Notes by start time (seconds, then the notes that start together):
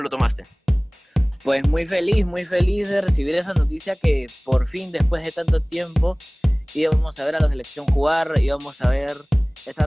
0.20 kick
0.44 open hi-hat
0.68 kick
0.92 open hi-hat
1.16 kick
1.40 open hi-hat
1.64 kick
1.88 open hi-hat
2.12 kick
2.36 open hi-hat
2.60 kick
2.84 open hi-hat
3.08 kick
3.32 open hi-hat
3.56 kick
3.80 open hi-hat
4.04 kick
4.28 open hi-hat
4.52 kick
4.76 open hi-hat
5.00 kick
5.24 open hi-hat
5.48 kick
5.72 open hi-hat
5.96 kick
6.20 open hi-hat
6.44 kick
6.68 open hi-hat
6.92 kick
7.16 open hi-hat
7.40 kick
7.64 open hi-hat
7.88 kick
8.12 open hi-hat
8.36 kick
8.60 open hi-hat
8.84 kick
9.08 open hi-hat
9.32 kick
9.56 open hi-hat
9.80 kick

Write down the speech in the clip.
lo tomaste? Pues muy feliz, muy feliz de recibir esa noticia que por fin, después de tanto tiempo, íbamos a ver a la selección jugar, íbamos a ver esa